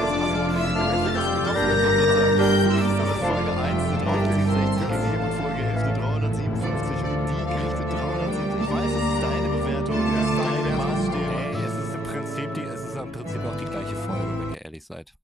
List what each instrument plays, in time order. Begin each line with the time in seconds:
Already playing: double bass section F1, harp F2 A3 D4 F4 A4, cello section F2, french horn section D4, oboe D5, violin section D5 D6, flute A5
0.05 viola section D4 F4
0.14 viola section F4 A4
0.26 viola section D4 F4
0.35 viola section F4 A4, oboe F5
0.46 viola section D4 F4
0.53 french horn section E4, viola section F4 A4, violin section E5 E6, flute C6
0.65 viola section D4 F4
0.75 bassoon A3, clarinet D4, french horn section F4, viola section F4 A4, violin section F5 F6, flute D6
0.85 viola section D4 F4
0.95 viola section F4 A4
1.04 viola section D4 F4, french horn section A4, violin section A5 A6, flute F6
1.14 viola section F4 A4, french horn section G4, oboe D5, violin section G5 G6, flute E6
1.25 viola section D4 F4
1.36 harp G2, viola section F4 A4
1.44 harp A#3, viola section D4 F4, french horn section A4, violin section A5 A6, flute F6
1.48 harp D4
1.53 double bass section G1, cello section G2, bassoon G3, clarinet D4, french horn section A#4, harp D5, violin section A#5 A#6, flute G6
1.57 viola section A#3 A#4
1.67 viola section D4 G4
1.77 viola section A#3 A#4
1.87 viola section D4 G4
1.96 viola section A#3 A#4, oboe D5
2.08 viola section D4 G4
2.18 viola section A#3 A#4
2.28 viola section D4 G4
2.37 bassoon G3, viola section A#3 A#4, clarinet D4, french horn section G4, oboe A#4, violin section G5 G6, flute D6
2.49 viola section D4 G4
2.60 viola section A#3 A#4
2.68 viola section D4 G4, french horn section E4, violin section E5 E6, flute C6
2.79 viola section A#3 A#4, french horn section D4, oboe D5, violin section D5 D6, flute A#5
2.92 viola section D4 G4
3.02 harp F2, viola section A#3 A#4
3.08 harp A3, viola section D4 G4
3.13 harp D4
3.18 double bass section F1, cello section F2, harp D5
3.22 bassoon F3, french horn section A3, clarinet D4, viola section F4 A4, violin section A4 A5, flute F5
3.31 french horn section F3, viola section D4 F4, violin section F4 F5, flute D5
3.43 viola section F4 A4
3.53 viola section D4 F4
3.61 french horn section G3, viola section F4 A4, violin section G4 G5, flute E5, oboe E5
3.73 viola section D4 F4
3.82 viola section F4 A4
3.87 harp G2
3.91 harp A#3, viola section D4 F4, flute F5
3.95 french horn section A3, harp E4, violin section A4 A5
4.00 double bass section G1, harp D5, flute G5
4.05 cello section G2, bassoon E3, french horn section A#3, clarinet D4, viola section E4 A#4, violin section A#4 A#5, oboe D5
4.14 french horn section G3, viola section D4 G4, violin section G4 G5, flute E5
4.26 viola section E4 A#4
4.36 viola section D4 G4
4.45 french horn section C4, viola section E4 A#4, violin section C5 C6, oboe E5, flute A5
4.57 viola section D4 G4
4.67 viola section E4 A#4
4.71 harp A2
4.76 harp A3, french horn section A#3, viola section D4 G4, violin section A#4, flute G5
4.80 harp F4, violin section A#5
4.85 timpani A2, harp D5
4.89 double bass section A1, cello section A2, bassoon F3, french horn section A3, viola section A3 F4, clarinet D4, violin section A4 A5, flute F5, oboe F5
5.01 viola section D4 A4
5.12 viola section A3 F4
5.22 viola section D4 A4
5.33 viola section A3 F4
5.44 viola section D4 A4
5.54 viola section A3 F4
5.58 harp A2
5.62 harp A3, viola section D4 A4
5.67 harp E4
5.71 bassoon E3, clarinet C#4, harp C#5
5.76 timpani A2, viola section A3 E4
5.83 timpani A2
5.88 timpani A2, viola section C#4 A4
5.98 timpani A2, viola section A3 E4
6.06 timpani A2
6.11 timpani A2, viola section C#4 A4
6.20 timpani A2, viola section A3 E4
6.30 timpani A2, viola section C#4 A4
6.38 timpani A2, viola section A3 E4
6.46 timpani A2
6.53 timpani A2, viola section C#4 A4
6.61 double bass section D2, harp D3, timpani D3, cello section D3, bassoon F3, viola section F3 D4, french horn section A3 F4, clarinet A4, violin section A4 D5, oboe D5, flute A5
6.71 cello section C3, viola section A3 F4, violin section F4 C5
6.83 viola section F3 D4, harp A3, violin section A4
6.95 viola section A3 F4, violin section F4
7.03 cello section D3, bassoon F3, viola section F3 D4, clarinet A4, violin section A4 D5, harp D5, oboe D5, flute A5
7.15 viola section A3 F4, violin section F4
7.24 viola section F3 D4, harp F4, violin section A4
7.35 cello section E3, viola section A3 F4, violin section F4 E5
7.43 bassoon F3, viola section F3 D4, cello section F3, harp D4, clarinet A4, violin section A4 F5, oboe D5, flute A5
7.56 cello section D3, viola section A3 F4, violin section F4 D5
7.66 viola section F3 D4, harp A3, violin section A4
7.77 viola section A3 F4, violin section F4
7.86 cello section E3, viola section F3 D4, violin section A4 E5, harp D5
7.96 cello section F3, viola section A3 F4, violin section F4 F5
8.07 viola section F3 D4, harp F4, violin section A4
8.19 viola section A3 F4, violin section F4
8.26 timpani D3, harp D3, cello section G3, bassoon G3, french horn section G3 G4, viola section A#3 D4, clarinet G4, violin section A#4 G5, oboe D5, flute D6
8.37 viola section G3 A#3, violin section G4
8.47 harp G3, viola section A#3 D4, violin section A#4
8.57 viola section G3 A#3, cello section A3, violin section G4 A5
8.67 bassoon G3, cello section A#3, viola section A#3 D4, clarinet G4, violin section A#4 A#5, harp D5, oboe D5, flute D6
8.78 viola section G3 A#3, violin section G4
8.87 viola section A#3 D4, harp G4, violin section A#4
8.99 viola section G3 A#3, violin section G4
9.09 viola section A#3 D4, harp D4, violin section A#4
9.20 viola section G3 A#3, violin section G4
9.29 harp G3, viola section A#3 D4, violin section A#4
9.40 viola section G3 A#3, violin section G4
9.50 viola section A#3 D4, violin section A#4, harp D5
9.61 viola section G3 A#3, violin section G4
9.70 viola section A#3 D4, harp G4, violin section A#4
9.80 viola section G3 A#3, violin section G4
9.88 double bass section D2, timpani D3, harp D3, viola section D3 D4, bassoon A3, cello section A3, french horn section A3 F4, clarinet F4, violin section F4 A5, oboe D5, flute D6
10.00 viola section F3 F4, violin section A4
10.09 viola section D3 D4, harp A3, violin section F4
10.19 viola section F3 F4, violin section A4
10.30 viola section D3 D4, violin section F4, harp D5
10.40 viola section F3 F4, violin section A4
10.50 viola section D3 D4, violin section F4, harp F4
10.60 viola section F3 F4, violin section A4
10.70 double bass section A#1, harp A#2, viola section D3 D4, cello section G3, bassoon A3, clarinet F4, violin section A#4 G5, oboe D5, flute D6
10.79 viola section F3 F4, violin section A4
10.90 viola section D3 D4, harp A3, violin section A#4
11.00 viola section F3 F4, violin section A4
11.11 viola section D3 D4, cello section F3, bassoon A3, clarinet F4, violin section A#4 F5, oboe D5, harp D5, flute D6
11.22 cello section D3, viola section F3 F4, violin section A4 D5
11.32 viola section D3 D4, harp F4, violin section A#4
11.42 viola section F3 F4, violin section A4
11.53 double bass section A1, timpani A2, harp A2, cello section C#3, bassoon A3, viola section C#4 E4, clarinet E4, oboe A4, violin section C#5, flute E6
11.64 viola section A3 C#4, violin section A4
11.75 harp A3, viola section C#4 E4, violin section C#5
11.86 viola section A3 C#4, violin section A4
11.96 french horn section A3, viola section C#4 E4, violin section C#5
12.07 french horn section G3, viola section A3 C#4, violin section A4
12.20 viola section C#4 E4, harp A4, violin section C#5
12.30 viola section A3 C#4, violin section A4
12.38 harp E3, french horn section A3, viola section C#4 E4, violin section C#5
12.52 viola section A3 C#4, violin section A4
12.62 harp A3, viola section C#4 E4, violin section C#5
12.70 viola section A3 C#4, french horn section A#3
12.74 violin section A4
12.81 french horn section C#4, viola section C#4 E4, violin section C#5, harp E5
12.91 french horn section A3, viola section A3 C#4, violin section A4
13.04 viola section C#4 E4, harp A4, violin section C#5
13.14 viola section A3 C#4, violin section A4
13.24 double bass section G#1, harp G#2, viola section D3 E4, bassoon E3, cello section E3, french horn section B3 E4, clarinet E4, violin section G#4 E5, oboe B4, flute E6
13.34 cello section D3, viola section E3 D4, violin section B4 D5
13.46 viola section D3 E4, harp B3, violin section G#4
13.56 viola section E3 D4, violin section B4
13.64 viola section D3 E4, cello section E3, french horn section B3 E4, violin section G#4 E5
13.69 harp E5
13.76 viola section E3 D4, violin section B4
13.88 viola section D3 E4, harp E4, violin section G#4
13.98 viola section E3 D4, cello section F3, violin section B4 F5
14.08 double bass section A1, timpani A2, harp A2, cello section G3, viola section A3 E4, french horn section C4 E4, violin section A4 G5, oboe C5
14.19 cello section E3, viola section E3 C4, violin section C5 E5
14.29 viola section A3 E4, harp C4, violin section A4
14.39 viola section E3 C4, violin section C5
14.50 viola section A3 E4, violin section A4